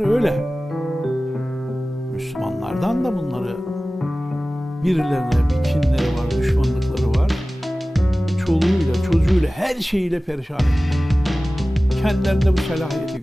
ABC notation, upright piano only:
X:1
M:4/4
L:1/8
Q:"Swing 16ths" 1/4=91
K:Clyd
V:1 name="Upright piano" clef=bass
D, D, E, C, C, C,2 E | F, F, G, F, D, D,2 F | D, D, E, C, C, C,2 E | F, F, G, F, z4 |
D, D, E, C, C, C,2 E |]